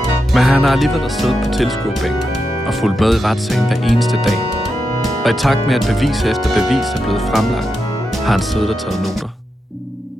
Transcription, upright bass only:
X:1
M:4/4
L:1/8
Q:"Swing" 1/4=156
K:Ebm
V:1 name="Upright bass" clef=bass
=B,,,2 ^A,,,2 ^F,,,2 _A,,,2 | =A,,,2 ^C,,2 =E,,2 G,,2 | A,,2 C,2 B,,2 (3A,, G,, E,, | (3F,, E,, C,, E,,2 B,,,2 A,,,2 |
E,,2 D,,2 G,,,2 A,,,2 | B,,,2 (3D,, B,,, A,,, E,,2 =G,, z |]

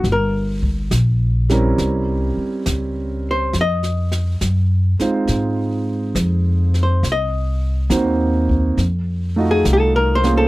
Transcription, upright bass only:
X:1
M:4/4
L:1/8
Q:"Swing" 1/4=69
K:Fphr
V:1 name="Upright bass" clef=bass
=G,,,2 B,,,2 C,, z D,,2 | F,,2 G,, z A,,2 F,,2 | C,,2 E,,2 F,,2 C,,2 |]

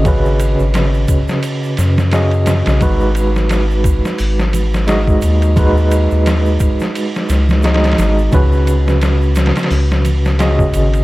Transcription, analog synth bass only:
X:1
M:4/4
L:1/16
Q:"Swing 16ths" 1/4=87
K:G#m
V:1 name="Analog synth bass" clef=bass
G,,,3 G,,,3 z4 F,,4- F,, B,,, | G,,,6- G,,, z G,,,6 D,,2- | D,,3 D,,3 z4 C,,4 G,,,2 | C,,6- C,, z C,,6 G,,,2 |]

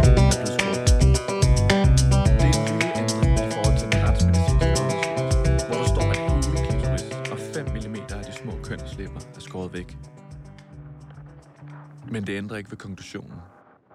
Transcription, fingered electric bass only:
X:1
M:4/4
L:1/16
Q:1/4=108
K:Gmix
V:1 name="Fingered electric bass" clef=bass
C,, C,, z4 z C,, z2 C,, G,,, z C,,2 z | C,, C,, z4 z C,, z2 C,, z G,,, z F,, z | C,, C,, z4 z C,, z2 G,,, G,,, z C,,2 z | C,, C,, z4 z C,, z6 G,,, C,, |
C,, C,, z4 z C,, z2 C,, G,,, z C,,2 z | C,, C,, z4 z C,, z2 C,, z G,,, z F,, z |]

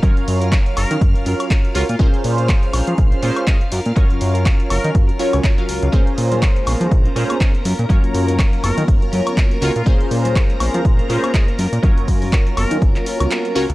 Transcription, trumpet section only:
X:1
M:4/4
L:1/16
Q:"Swing 16ths" 1/4=122
K:Gblyd
V:1 name="Trumpet section"
z6 B2 z6 F F | z16 | z6 B2 z8 | z16 |
z6 B2 z6 F F | z16 | z6 B2 z8 |]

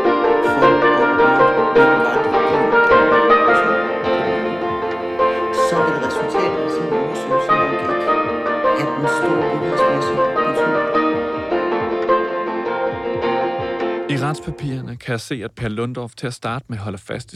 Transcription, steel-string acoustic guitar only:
X:1
M:6/8
L:1/8
Q:3/8=105
K:Fmix
V:1 name="Steel-string acoustic guitar"
[B,DFB] [B,DFB] [B,DFB] [B,DFB] [B,DFB] [B,DFB] | [C,G,B,EGB] [B,EGB] [B,EGB] [C,G,B,EGB] [B,EGB] [B,EGB] | [E,G,B,EB] [G,B,EB] [G,B,EB] [E,G,B,EB] [G,B,EB] [G,B,EB] | [F,A,CF] [F,A,CF] [F,A,CF] [F,A,CF] [F,A,CF] [F,A,CF] |
[F,A,CF] [F,A,CF] [F,A,CF] [F,A,CF] [F,A,CF] [F,A,CF] | [E,G,B,E] [E,G,B,E] [E,G,B,E] [E,G,B,E] [E,G,B,E] [E,G,B,E] | [F,A,CF] [F,A,CF] [F,A,CF] [F,A,CF] [F,A,CF] [F,A,CF] | [E,G,B,E] [E,G,B,E] [E,G,B,E] [E,G,B,E] [E,G,B,E] [E,G,B,E] |
[F,A,CF] [F,A,CF] [F,A,CF] [F,A,CF] [F,A,CF] [F,A,CF] | [E,G,B,E] [E,G,B,E] [E,G,B,E] [E,G,B,E] [E,G,B,E] [E,G,B,E] | [F,A,CF] [F,A,CF] [F,A,CF] [F,A,CF] [F,A,CF] [F,A,CF] | [F,,C,F,B,CF] [F,B,CF] [F,B,CF] [F,,C,F,B,CF] [F,B,CF] [F,B,CF] |
[F,A,CF] z4 z |]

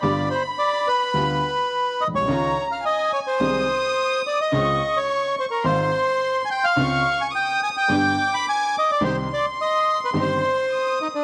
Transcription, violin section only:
X:1
M:4/4
L:1/8
Q:1/4=107
K:Cm
V:1 name="Violin section"
=b6- b z | b2 a2 e'4 | _d'4 c'4 | _d'2 e'2 =d'4 |
c'6 e'2 |]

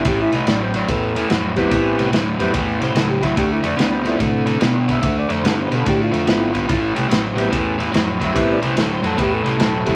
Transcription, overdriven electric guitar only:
X:1
M:4/4
L:1/8
Q:"Swing" 1/4=145
K:Am
V:1 name="Overdriven electric guitar" clef=bass
[A,,E,] [A,,E,] [A,,^F,] [A,,F,] [A,,E,] [A,,E,] [A,,F,] [A,,F,] | [A,,E,] [A,,E,] [A,,^F,] [A,,F,] [A,,E,] [A,,E,] [A,,F,] [A,,F,] | [D,A,] [D,A,] [D,B,] [D,B,] [D,A,] [D,A,] [D,B,] [D,B,] | [D,A,] [D,A,] [D,B,] [D,B,] [D,A,] [D,A,] [D,B,] [D,B,] |
[A,,E,] [A,,E,] [A,,^F,] [A,,F,] [A,,E,] [A,,E,] [A,,F,] [A,,F,] | [A,,E,] [A,,E,] [A,,^F,] [A,,F,] [A,,E,] [A,,E,] [A,,F,] [A,,F,] |]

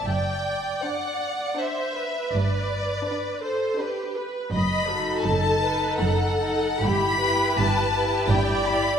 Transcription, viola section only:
X:1
M:3/4
L:1/8
Q:1/4=81
K:G
V:1 name="Viola section"
d4 c B- | B2 B A G B | ^d F A B A2 | G B3 d2 |]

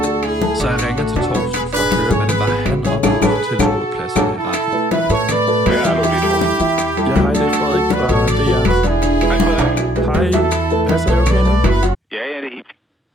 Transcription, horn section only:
X:1
M:4/4
L:1/8
Q:1/4=160
K:Emix
V:1 name="Horn section"
[FA] [EG]2 [DF]3 [FA] [Ac] | [GB] [GB]2 [Ac] [GB]2 z [EG] | [EG] [GB]2 [FA]4 [EA]- | [EA]2 [EB] [Ac] [Bd]2 [EB] [E=G]- |
[E=G]6- [EG] [FA]- | [FA]2 [FB] [Ac] [Ad]2 [FB] [EG]- | [EG]6 z [EA]- | [EA]2 [EB] [Ac] [Bd]2 [EB] [CF] |]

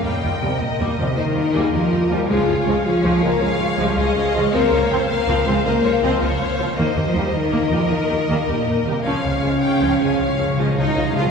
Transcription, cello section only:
X:1
M:12/8
L:1/16
Q:3/8=107
K:Dblyd
V:1 name="Cello section" clef=bass
B,,4 C,2 B,,4 C,2 E,6 F,4 G,2 | A,4 A,2 F,4 B,2 A,4 G,2 A,4 A,2 | B,4 C2 B,4 A,2 B,6 z6 | E,3 F, G,2 E,4 F,2 E,4 E,2 B,,4 C,2 |
D,16- D,2 E4 F2 |]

